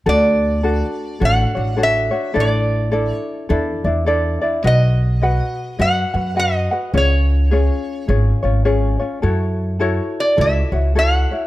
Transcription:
0.06 D2 D4 F#4 A4 D5
0.63 D4 F#4 A4
1.20 A1 D4 F#4 A4 C#5
1.25 F#5
1.55 A1 D4 F#4 C#5
1.76 D4 F#4 A4 C#5
1.83 E5
2.11 D4 F#4 C#5
2.34 A1 D4 E4 A4 D5
2.40 D5
2.92 D4 E4 A4 D5
3.11 C#5
3.49 E2 D4 E4 A4 D5
3.84 E2 D4 E4 D5
4.06 D4 E4 A4 D5
4.41 D4 E4 D5
4.63 B1 F#4 B4 D#5 F#5
5.22 F#4 B4 D#5 F#5
5.79 F#2 F#4 B4 D#5 F#5
6.14 F#2 F#4 B4 F#5
6.36 F#4 B4 D#5 F#5
6.71 F#4 B4 F#5
6.94 C#2 C#4 F4 G#4 C#5
7.51 C#4 F4 G#4 C#5
8.08 G#1 C#4 F4 G#4 C#5
8.43 G#1 C#4 F4 C#5
8.65 C#4 F4 G#4 C#5
8.99 C#4 F4 C#5
9.22 F#2 E4 F#4 A4 C#5
9.79 E4 F#4 A4 C#5
10.20 D5
10.37 C#2 E4 F#4 A4 C#5
10.41 E5
10.72 C#2 E4 F#4 C#5
10.95 E4 F#4 A4 C#5 F#5
11.31 E4 F#4 C#5

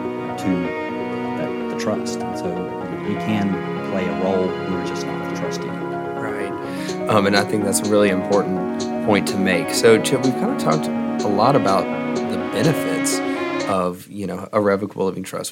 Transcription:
Already playing: B2 F#3 B3 C#4 D#4 F#4 A#4 D#5 F#5
0.05 F#4
0.17 A#4, shaker
0.29 F#5
0.41 C#4 D#4
0.53 F#4
0.65 D#4 A#4, shaker
0.77 A#4
0.89 B3 D#4
1.00 F#4
1.12 A#4, shaker
1.24 F#5
1.36 D#4
1.48 F#4
1.60 A#3 A#4, shaker
1.72 A#4
1.84 D#4
1.96 F#4
2.08 A#4, shaker
2.20 F#5
2.32 D#4
2.45 F#4
2.56 A#4, shaker
2.68 A#4
2.80 C#3 F3 C#4
2.91 G#3 F4 B4
3.04 G#4, shaker
3.16 F5
3.28 C#4
3.34 F5
3.40 F4
3.53 G#4, shaker
3.65 G#4
3.76 G#3 C#4
3.88 F4
4.00 G#4, shaker
4.12 F5
4.24 C#4
4.36 F4
4.48 F3 G#4, shaker
4.60 G#4
4.72 C#4
4.84 F4
4.96 G#4, shaker
5.08 F5
5.20 C#4
5.32 F4
5.44 G#4, shaker
5.57 G#4
5.68 C#4
5.81 F4
5.93 F5, shaker
6.05 G#4
6.17 C#4
6.29 G#4
6.40 F4, shaker
6.53 F4
6.63 D#3 F#3 C#4, riser
6.72 F#4
6.77 D#4
6.89 C#4 F#4, shaker
6.94 D#5
7.00 D#5
7.13 C#4
7.25 D#4
7.36 F#4, shaker
7.49 F#4
7.61 A#3 C#4
7.73 D#4
7.84 G#3 F#4, shaker
7.97 D#5
8.09 C#4
8.21 D#4
8.32 F#3 F#4, shaker
8.45 F#4
8.56 A#3 C#4
8.69 D#4
8.80 F#4, shaker
8.93 D#5
9.04 C#4
9.17 D#4
9.28 F#4, shaker
9.40 F#4
9.52 C#4
9.64 D#4
9.76 B3 F#4, shaker
9.88 D#5
10.00 C#4
10.12 D#4
10.24 A#3 F#4, shaker
10.35 F#4
10.48 A#3 C#4
10.60 D#4
10.72 F#4, shaker
10.84 D#5
10.96 C#4
11.08 D#4
11.19 F#4, shaker
11.31 F#4
11.43 C#4
11.56 D#4
11.68 B3 F#4, shaker
11.80 D#5
11.92 C#4
12.04 D#4
12.15 A#3 F#4, shaker
12.28 F#4
12.40 C#4
12.52 D#4
12.64 F#4, shaker
12.77 D#5
12.88 C#4
13.01 D#4
13.12 F#4, shaker
13.25 F#4
13.37 C#4 F4
13.48 D#4
13.60 D#4 C#5, shaker

